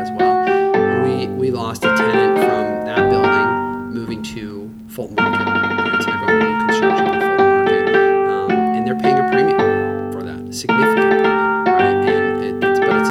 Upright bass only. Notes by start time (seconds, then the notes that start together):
Already playing: D2
0.76 G1
1.86 D2
2.97 G1
4.08 D2
5.18 G1
6.28 D2
7.38 G1
8.48 D2
9.58 G1
10.69 D2
11.79 G1
12.89 D2